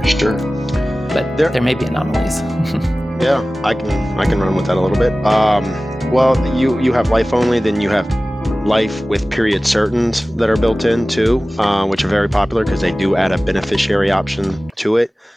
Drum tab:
HH |xxxxxx|xxxxxx|xxxxxx|xxxxxx|
SD |---o--|---o--|---o--|---o--|
BD |o-o---|o-o--o|o-o---|o-o--o|

HH |xxxxxx|xxxxxx|xxxxxx|
SD |---r--|---r--|---r--|
BD |o-o---|o-o--o|o-o---|